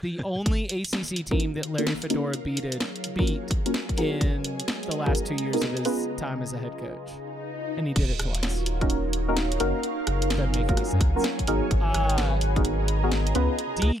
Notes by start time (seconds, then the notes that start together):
0.46 D#3 D#4 F4 F#4 A#4 C#5, kick, closed hi-hat
0.61 A#4
0.69 open hi-hat
0.78 F5
0.85 closed hi-hat
0.93 snare
1.08 closed hi-hat
1.16 open hi-hat
1.31 A#3 C#4 D#4 F#4 A#4, kick
1.40 closed hi-hat
1.63 open hi-hat
1.78 A#3 C#4 D#4 F#4 A#4, closed hi-hat
1.87 snare
2.02 closed hi-hat
2.10 A#3 C#4 D#4 F#4 A#4, open hi-hat
2.33 F#3 G#4, closed hi-hat
2.57 open hi-hat
2.70 C#5, closed hi-hat
2.80 snare
2.96 closed hi-hat
3.04 open hi-hat
3.08 G#5
3.19 A#3 C#4 F4 F#4 A#4, kick
3.27 closed hi-hat
3.51 kick, open hi-hat
3.66 A#3 C#4 F4 F#4 A#4, closed hi-hat
3.74 snare
3.89 kick, closed hi-hat
3.98 G#3 B3 D#4 F#4 G#4 A#4 B4 D#5, open hi-hat
4.21 kick, closed hi-hat
4.44 open hi-hat
4.55 D#5 A#5
4.60 closed hi-hat
4.68 snare
4.83 closed hi-hat
4.91 open hi-hat
5.06 B3 D#4 F#4 G#4 A#4, kick
5.15 closed hi-hat
5.38 open hi-hat
5.53 B3 D#4 F#4 G#4 A#4, closed hi-hat
5.62 snare
5.77 closed hi-hat
5.85 C#3 B3 C#4 F4 G#4 B4, open hi-hat
7.02 swell
7.96 D#1 D#4 F4 F#4 A#4 C#5, kick, closed hi-hat, crash
8.19 D#1, cross-stick, open hi-hat
8.35 closed hi-hat
8.43 A#4, snare, closed hi-hat
8.66 open hi-hat
8.81 A#3 C#4 D#4 F#4 A#4 F5, kick, closed hi-hat
8.90 D#1, closed hi-hat
9.13 open hi-hat
9.28 A#3 C#4 D#4 F#4 A#4
9.37 snare, closed hi-hat
9.52 closed hi-hat
9.60 F#1 A#3 C#4 D#4 F#4 A#4, open hi-hat
9.83 F#3 F4 G#4, closed hi-hat
10.07 F#1, cross-stick, open hi-hat
10.15 G#5
10.22 closed hi-hat
10.30 snare, closed hi-hat
10.46 C#5
10.54 open hi-hat
10.69 A#3 C#4 F4 F#4 A#4, kick, closed hi-hat
10.77 cross-stick, closed hi-hat
10.92 F#2
11.01 C#2, kick, cross-stick, open hi-hat
11.16 A#3 C#4 F4 F#4 A#4
11.24 snare, closed hi-hat
11.39 kick, closed hi-hat
11.47 G#1 B3 D#4 F#4 G#4 A#4 B4, open hi-hat
11.71 G#1, kick, closed hi-hat
11.94 G#1, cross-stick, open hi-hat
12.10 D#5, closed hi-hat
12.18 snare, closed hi-hat
12.35 A#5
12.41 open hi-hat
12.56 B3 D#4 F#4 G#4 A#4, kick, closed hi-hat
12.65 G#1, closed hi-hat
12.88 open hi-hat
13.03 B3 D#4 F#4 G#4 A#4
13.12 snare, closed hi-hat
13.27 closed hi-hat
13.35 C#2 B3 C#4 F4 G#4 B4, open hi-hat
13.59 closed hi-hat
13.82 C#2, cross-stick, open hi-hat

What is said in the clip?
the only ACC team that Larry Fedora beated beat in the last 2 years of his time as a head coach. And he did it twice. Doesn't make any sense. Uh D